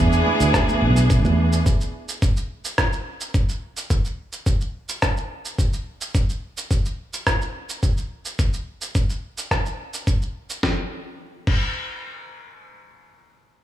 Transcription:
0.00 0.21 E2 loud
0.00 1.64 E3 medium
0.00 1.62 B3 medium
0.00 1.62 D4 medium
0.00 1.64 G#4 medium
0.12 shaker soft
0.27 high conga medium
0.40 0.83 D2 medium
0.40 shaker medium
0.54 kick loud
0.54 cross-stick medium
0.54 shaker medium
0.69 high conga medium
0.69 shaker soft
0.82 1.25 B1 medium
0.97 shaker medium
1.10 kick loud
1.10 shaker medium
1.25 1.61 E2 medium
1.25 high conga medium
1.25 shaker soft
1.53 shaker medium
1.66 kick medium
1.66 shaker medium
1.81 shaker soft
2.09 shaker medium
2.22 kick loud
2.22 shaker soft
2.37 shaker soft
2.65 shaker medium
2.78 kick loud
2.78 cross-stick medium
2.78 shaker medium
2.93 shaker soft
3.21 shaker medium
3.34 kick loud
3.34 shaker soft
3.49 shaker soft
3.77 shaker medium
3.90 kick medium
3.90 shaker medium
4.05 shaker soft
4.33 shaker medium
4.46 kick medium
4.46 shaker medium
4.61 shaker soft
4.89 shaker medium
5.02 kick medium
5.02 cross-stick medium
5.02 shaker medium
5.17 shaker soft
5.45 shaker medium
5.59 kick medium
5.59 shaker soft
5.73 shaker soft
6.01 shaker medium
6.15 kick medium
6.15 shaker medium
6.29 shaker soft
6.57 shaker medium
6.71 kick medium
6.71 shaker soft
6.85 shaker soft
7.13 shaker medium
7.27 kick medium
7.27 cross-stick medium
7.27 shaker soft
7.41 shaker soft
7.69 shaker medium
7.83 kick medium
7.83 shaker soft
7.97 shaker soft
8.25 shaker medium
8.39 kick medium
8.39 shaker soft
8.53 shaker soft
8.81 shaker medium
8.95 kick medium
8.95 shaker soft
9.10 shaker soft
9.38 shaker medium
9.51 kick medium
9.51 cross-stick medium
9.51 shaker soft
9.66 shaker soft
9.94 shaker medium
10.07 kick medium
10.07 shaker soft
10.22 shaker soft
10.50 shaker medium
10.63 kick medium
10.63 snare medium
11.47 kick loud
11.47 crash medium

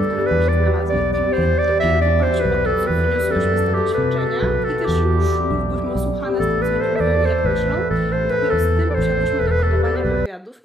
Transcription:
0.00 0.28 A4 medium
0.10 0.36 G3 medium
0.10 0.25 B3 medium
0.10 0.25 D4 medium
0.10 0.26 G4 medium
0.26 0.50 B4 medium
0.31 0.68 E2 medium
0.48 0.71 D5 medium
0.53 0.72 G3 medium
0.53 0.68 B3 medium
0.53 0.68 E4 medium
0.53 0.69 G4 medium
0.74 1.16 G3 medium
0.74 0.88 B3 medium
0.74 0.88 E4 medium
0.74 0.88 G4 medium
0.89 1.13 D5 medium
0.94 1.21 B1 medium
1.14 1.61 G3 medium
1.14 1.32 B3 medium
1.14 1.34 D5 medium
1.18 1.32 E4 medium
1.18 1.33 G4 medium
1.32 1.60 C5 medium
1.38 1.53 E2 medium
1.58 2.02 G3 medium
1.58 1.79 D5 loud
1.63 1.77 B3 medium
1.63 1.77 E4 medium
1.63 1.78 G4 medium
1.80 2.21 E2 medium
1.80 2.01 E5 medium
2.01 2.22 G3 medium
2.01 2.19 B3 medium
2.01 2.19 E4 medium
2.01 2.19 G4 medium
2.01 2.24 D5 medium
2.23 2.67 G3 medium
2.23 2.39 B3 medium
2.23 2.39 E4 medium
2.23 2.39 G4 medium
2.23 2.42 C5 medium
2.41 2.67 B4 medium
2.45 2.72 B1 medium
2.66 3.12 G3 medium
2.66 2.84 B3 medium
2.66 2.84 E4 medium
2.66 2.84 G4 medium
2.66 2.89 A4 medium
2.87 3.04 E2 loud
2.87 3.32 B4 medium
3.13 3.40 G3 medium
3.13 3.29 B3 medium
3.13 3.29 E4 medium
3.13 3.29 G4 medium
3.31 3.76 A4 medium
3.36 3.73 F#2 medium
3.56 3.71 A3 medium
3.56 3.71 C4 medium
3.56 3.72 F#4 medium
3.56 3.72 A4 medium
3.74 3.91 A3 medium
3.74 3.91 C4 medium
3.74 3.92 F#4 medium
3.74 3.94 G4 medium
3.79 3.92 A4 medium
3.94 4.24 C3 medium
3.94 4.19 B4 medium
4.18 4.35 A3 medium
4.18 4.35 C4 medium
4.18 4.36 F#4 medium
4.18 4.41 A4 medium
4.22 4.36 A4 medium
4.40 4.57 B1 loud
4.40 4.66 B4 medium
4.64 4.81 A3 medium
4.64 4.81 C4 medium
4.64 4.82 F#4 medium
4.64 4.78 A4 medium
4.69 4.82 A4 medium
4.78 4.86 A4 medium
4.85 5.25 E2 medium
4.85 5.93 G4 medium
5.09 5.30 G3 medium
5.09 5.24 B3 medium
5.09 5.24 E4 medium
5.09 5.24 G4 medium
5.31 5.74 G3 medium
5.31 5.44 B3 medium
5.31 5.44 E4 medium
5.31 5.44 G4 medium
5.50 5.77 B1 medium
5.75 6.19 G3 medium
5.75 5.89 B3 medium
5.75 5.89 E4 medium
5.75 5.89 G4 medium
5.95 6.09 B1 loud
6.20 6.43 G3 medium
6.20 6.34 B3 medium
6.20 6.34 E4 medium
6.20 6.34 G4 medium
6.39 6.76 A1 medium
6.39 6.63 A4 medium
6.61 6.75 A3 medium
6.61 6.76 C4 medium
6.61 6.76 E4 medium
6.61 6.76 A4 medium
6.61 6.82 B4 medium
6.81 6.95 A3 medium
6.81 6.95 C4 medium
6.81 6.96 E4 medium
6.81 6.96 A4 medium
6.81 6.97 C5 medium
6.96 7.02 E5 medium
7.00 7.27 E2 medium
7.00 7.26 D5 medium
7.24 7.39 A3 medium
7.24 7.39 C4 medium
7.24 7.39 E4 soft
7.24 7.40 A4 medium
7.24 7.47 C5 medium
7.44 7.71 A1 loud
7.44 7.90 B4 medium
7.69 7.84 A3 medium
7.69 7.84 C4 medium
7.69 7.84 E4 medium
7.69 7.84 A4 medium
7.90 8.28 A1 medium
7.90 8.14 A4 medium
8.12 8.26 A3 medium
8.12 8.27 C4 medium
8.12 8.27 E4 medium
8.12 8.27 A4 medium
8.12 8.32 C5 medium
8.31 8.46 A3 medium
8.31 8.46 C4 medium
8.31 8.47 E4 medium
8.31 8.47 A4 medium
8.31 8.51 B4 loud
8.50 8.79 E2 medium
8.50 8.89 A4 medium
8.75 8.90 A3 medium
8.75 8.91 C4 medium
8.75 8.91 E4 medium
8.75 8.91 A4 medium
8.90 8.96 D5 medium
8.94 9.24 A1 medium
8.94 9.41 C5 medium
9.20 9.35 A3 medium
9.20 9.35 C4 medium
9.20 9.36 E4 medium
9.20 9.37 A4 medium
9.39 9.78 E1 medium
9.39 9.49 B4 medium
9.47 9.52 A4 medium
9.47 9.64 B4 loud
9.62 9.83 G3 medium
9.62 9.78 B3 soft
9.62 9.78 E4 medium
9.62 9.79 G4 medium
9.62 9.83 A4 medium
9.84 10.26 G3 medium
9.84 9.99 B3 medium
9.84 9.99 E4 medium
9.84 9.99 G4 medium
9.84 9.98 A4 medium
9.96 10.05 C5 medium
10.03 10.26 B1 medium
10.03 10.26 B4 medium

